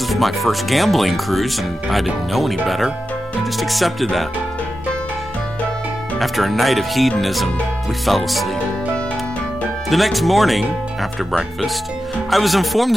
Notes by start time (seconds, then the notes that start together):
Already playing: B4
0.08 G2 D3 B3 E4 G#4, high bongo, low bongo, high timbale, low timbale
0.33 D4 G4 B4, high bongo, high timbale, claves
0.58 B2 D3 G3 B3 D4 G4, high bongo
0.84 high timbale
1.08 D3 G3 B3 G4, high bongo, high timbale, claves
1.32 D2 D3 G3 B3 G4, high bongo
1.58 D5, muted nylon-string guitar stroke, high bongo, high timbale
1.83 B1 D3 G3 B3 G4 B4, high bongo, high timbale, claves
2.08 A1 D3 G3 B3 G4 B4 D5, high bongo, low bongo, high timbale
2.33 E5, high bongo, low timbale
2.58 E3 A3 C4 E4 C5 E5, cowbell, low agogo, claves
2.83 E5, low agogo
3.09 A4 C5, cowbell
3.33 A2 E4 A4 B4, cowbell, low agogo
3.58 E5, muted nylon-string guitar stroke, cowbell, low agogo, claves
3.83 A3 C4 E4 C5
4.09 D2 E3 A3 C4 E4 A4 C5, cowbell, low timbale, low agogo
4.34 A3 C4 E4 F4 A4, cowbell, low agogo, claves
4.59 D3 F3 A3 D4 E4, cowbell, low agogo
4.84 A4 C5, low agogo
5.09 A4, cowbell, low agogo, claves
5.34 A1 B4 D5 F5, cowbell
5.59 A4 E5, muted nylon-string guitar stroke, cowbell, low agogo
5.84 F3 A3 D4 E4 A4, low agogo, claves
6.09 E1 F3 A3 D4 E4 A4 D5, cowbell, low timbale
6.34 F3 A3 D4 E4 B4, low agogo
6.59 B2 D3 G#3 B3 E4 B4 E5, cowbell, low agogo, claves
6.85 E5, low agogo
7.10 G#4 C5, cowbell
7.35 B1 G#4 B4, cowbell, low agogo
7.59 E5, muted nylon-string guitar stroke, cowbell, low agogo, claves
7.85 D3 G#3 B3 E4 B4
8.09 G1 D3 G#3 B3 E4 G#4 C5, cowbell, low agogo
8.34 D3 G#3 B3 D4 E4 G4 B4, cowbell, low agogo, claves
8.60 B2 D3 G3 B3 D4 G4, cowbell, low agogo
8.86 B4 E5, low agogo
9.11 G4, cowbell, low agogo, claves
9.36 D2 B4 D5, cowbell
9.61 D5 G5, muted nylon-string guitar stroke, cowbell, high bongo, low agogo
9.86 D3 G3 B3 G4, high bongo, low agogo, claves
10.12 A1 D3 G3 B3 G4, cowbell, low bongo
10.36 D3 G3 B3 G4 C5, low bongo, low agogo
10.62 E3 A3 C4 E4, cowbell, low agogo, claves
10.88 E5, low agogo
11.13 cowbell
11.38 E2 A4, cowbell, low agogo
11.63 E5, muted nylon-string guitar stroke, cowbell, low agogo, claves
11.89 A3 C4 E4 C5
12.13 D2 E3 A3 C4 E4, cowbell, low timbale, low agogo
12.39 A3 C4 E4 F4, cowbell, low agogo, claves
12.64 D3 F3 A3 D4 E4, cowbell, low agogo